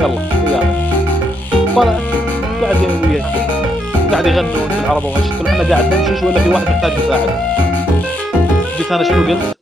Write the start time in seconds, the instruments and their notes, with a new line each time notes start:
0.00 fingered electric bass F2, alto saxophone F4, bombo rim, cowbell, high conga, low conga, long guiro
0.16 alto saxophone D#4
0.30 fingered electric bass C2, nylon-string guitar C4 F4 G4, alto saxophone F4, bombo low, bombo rim, high conga, low timbale, short guiro
0.46 bombo rim, short guiro
0.61 fingered electric bass C2, bombo low, bombo rim, cowbell, high conga, low conga, long guiro
0.76 fingered electric bass D#2
0.91 nylon-string guitar C4 D#4 G4, bombo rim, high conga, short guiro
1.07 nylon-string guitar C4 D#4 G4, bombo rim, short guiro
1.21 fingered electric bass C2, bombo rim, cowbell, high conga, low conga, long guiro
1.52 fingered electric bass G2, nylon-string guitar C4 D#4 G4, alto saxophone A#4, bombo low, bombo rim, high conga, low conga, short guiro
1.67 alto saxophone F4, bombo rim, short guiro
1.82 fingered electric bass A#1, alto saxophone F4, bombo low, bombo rim, cowbell, high conga, long guiro
1.97 fingered electric bass C#2, alto saxophone A#3
2.12 nylon-string guitar C#4 F4 A#4, bombo rim, high conga, short guiro
2.27 nylon-string guitar C#4 F4 C5, bombo rim, short guiro
2.42 fingered electric bass A#1, alto saxophone A#3, bombo rim, cowbell, high conga, low conga, long guiro
2.73 fingered electric bass F2, alto saxophone C#4, nylon-string guitar C#4 F4 A#4, bombo low, bombo rim, high conga, short guiro
2.89 bombo rim, short guiro
3.03 fingered electric bass A#1, bombo low, bombo rim, cowbell, high conga, low conga, long guiro
3.18 fingered electric bass C#2, alto saxophone F5
3.33 nylon-string guitar C#4 F4 A#4, bombo rim, high conga, short guiro
3.47 nylon-string guitar C#4 F4 A#4, alto saxophone D#5, bombo rim, short guiro
3.63 fingered electric bass A#1, alto saxophone A#4, bombo rim, cowbell, high conga, low conga, long guiro
3.80 alto saxophone G#4
3.93 fingered electric bass G1, nylon-string guitar C#4 F4 G4, alto saxophone F4, bombo low, bombo rim, high conga, low conga, low timbale, short guiro
4.09 alto saxophone D#4, bombo rim, short guiro
4.24 fingered electric bass F1, alto saxophone C4, bombo low, bombo rim, cowbell, high conga
4.40 fingered electric bass G#1, alto saxophone A#3
4.54 alto saxophone G#3, nylon-string guitar C4 F4 G#4, bombo rim, high conga, short guiro
4.69 alto saxophone G#3, nylon-string guitar C4 F4 G#4, bombo rim, short guiro
4.85 fingered electric bass F1, bombo rim, cowbell, high conga, low conga, long guiro
5.15 fingered electric bass C2, nylon-string guitar C4 F4 G#4, bombo low, bombo rim, high conga, low timbale, short guiro
5.31 bombo rim, short guiro
5.45 fingered electric bass C2, alto saxophone D#5, bombo low, bombo rim, cowbell, high conga, long guiro
5.60 fingered electric bass D#2, alto saxophone C5
5.75 nylon-string guitar C4 D#4 G4, alto saxophone F5, bombo rim, high conga, short guiro
5.89 nylon-string guitar C4 D#4 G4, alto saxophone D#5, bombo rim, short guiro
6.06 fingered electric bass C2, alto saxophone C5, bombo rim, cowbell, high conga, low conga, long guiro
6.21 alto saxophone F5
6.35 fingered electric bass G2, nylon-string guitar C4 D#4 A#4, alto saxophone D#5, bombo low, bombo rim, high conga, low conga, low timbale, short guiro
6.51 alto saxophone C5, bombo rim, short guiro
6.66 fingered electric bass A#1, alto saxophone F5, bombo low, bombo rim, cowbell, high conga, long guiro
6.82 fingered electric bass C#2, alto saxophone D#5
6.97 nylon-string guitar C#4 F4 A#4, alto saxophone A#4, bombo rim, high conga, short guiro
7.12 nylon-string guitar C#4 F4 A#4, alto saxophone F5, bombo rim, short guiro
7.27 fingered electric bass A#1, alto saxophone F5, bombo rim, cowbell, high conga, low conga, long guiro
7.57 fingered electric bass F2, nylon-string guitar C#4 F4 C#5, bombo low, bombo rim, high conga, low timbale, short guiro
7.73 bombo rim, short guiro
7.87 fingered electric bass F2, nylon-string guitar C4 F4 G#4, bombo low, high conga, high timbale, long guiro
8.03 alto saxophone C5
8.18 alto saxophone G#4
8.33 fingered electric bass F2, nylon-string guitar C4 F4 G#4, alto saxophone F4, bombo low, high conga, high timbale, long guiro
8.48 fingered electric bass F2, nylon-string guitar C4 F4 G#4, alto saxophone G#4, bombo low, high conga, high timbale, long guiro
8.64 alto saxophone C5
8.79 alto saxophone G#4
8.95 alto saxophone F4
9.09 fingered electric bass F2, trombone F3, alto saxophone G#4, bombo low, bombo rim, cowbell, high conga, long guiro
9.25 fingered electric bass G#2, trombone C#3, alto saxophone F4
9.40 trombone C3, nylon-string guitar C4 F4 G#4, alto saxophone D#4, bombo rim, high conga, short guiro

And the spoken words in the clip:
يلا ويانا. طلعت قاعد وياي. وقاعد يغنون في العربه وهالشكل وحنا قاعد نمشي شو إلا في واحد محتاج مساعدة. جيت أنا شنو قلت؟